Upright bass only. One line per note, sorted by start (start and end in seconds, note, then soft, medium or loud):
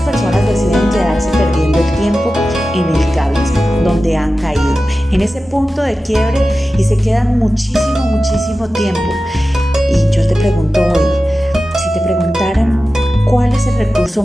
0.00 0.10 C#2 loud
0.13 0.31 A#1 medium
0.32 1.27 G#1 loud
1.33 1.89 C#2 loud
1.93 2.88 E2 loud
2.94 3.50 C#2 loud
3.54 4.48 G#1 loud
4.55 5.11 C#2 loud
5.15 6.09 E2 medium
6.14 6.70 C#2 loud
6.74 7.68 G#1 loud
7.74 8.30 C#2 loud
8.34 9.28 E2 loud
9.34 9.91 C#2 loud
9.94 10.88 G#1 loud
10.95 11.51 C#2 medium
11.54 12.48 E2 medium
12.54 13.10 C#2 loud
13.14 14.06 G#1 loud